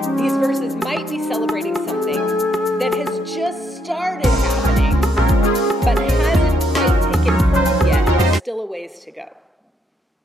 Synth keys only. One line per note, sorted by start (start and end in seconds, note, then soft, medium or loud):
0.00 1.82 F3 medium
0.00 1.83 G#3 medium
0.00 1.84 D#4 medium
0.00 1.85 G4 medium
0.00 1.83 C5 medium
1.86 2.13 F3 soft
1.86 2.13 G#3 soft
1.86 2.14 C4 soft
1.86 2.14 D#4 soft
1.86 2.14 G4 medium
2.11 4.19 F#3 medium
2.11 4.20 A3 medium
2.11 4.20 C#4 medium
2.15 4.21 E4 medium
2.15 4.22 G#5 medium
4.23 4.56 G#3 medium
4.23 4.56 C4 medium
4.23 4.56 C#4 medium
4.23 4.57 F4 medium
4.23 4.57 A#4 loud
4.64 5.05 G#3 medium
4.64 5.06 C4 medium
4.64 5.06 C#4 medium
4.64 5.06 F4 medium
4.64 5.07 A#4 loud
5.16 5.37 G#3 medium
5.16 5.38 C4 medium
5.16 5.38 C#4 medium
5.16 5.38 F4 medium
5.16 5.39 A#4 loud
5.43 5.84 G#3 medium
5.43 5.85 C4 medium
5.43 5.85 C#4 medium
5.43 5.85 F4 medium
5.43 5.86 G#4 loud
5.82 5.96 A#4 medium
5.82 5.96 C#5 medium
5.97 6.08 C#5 medium
5.97 6.08 F5 medium
6.09 6.23 C5 medium
6.09 6.22 D#5 medium
6.23 6.35 A#4 medium
6.23 6.48 C#5 medium
6.33 6.66 F#3 medium
6.33 6.67 C#4 medium
6.33 6.67 D#4 medium
6.33 6.67 F4 medium
6.33 6.68 A#4 loud
6.74 6.81 F3 medium
6.74 7.16 C#4 medium
6.74 7.17 D#4 medium
6.74 7.17 F4 medium
6.74 7.17 A#4 loud
6.81 7.19 F#4 medium
7.27 7.48 F#3 loud
7.27 7.48 C#4 medium
7.27 7.49 D#4 medium
7.27 7.49 F4 medium
7.27 7.49 C#5 loud
7.53 7.95 F#3 medium
7.53 7.95 C#4 medium
7.53 7.96 D#4 medium
7.53 7.96 F4 medium
7.53 7.96 C5 loud
7.67 7.91 G#5 medium
7.93 8.17 F#5 medium
8.06 8.18 F#3 medium
8.06 8.19 C#4 medium
8.06 8.17 D#4 medium
8.06 8.18 F4 medium
8.06 8.20 A#4 loud
8.18 8.41 G#3 loud
8.18 8.41 D#4 medium
8.18 8.41 F4 medium
8.18 8.41 G4 medium
8.18 8.41 C5 loud
8.18 8.41 D#5 medium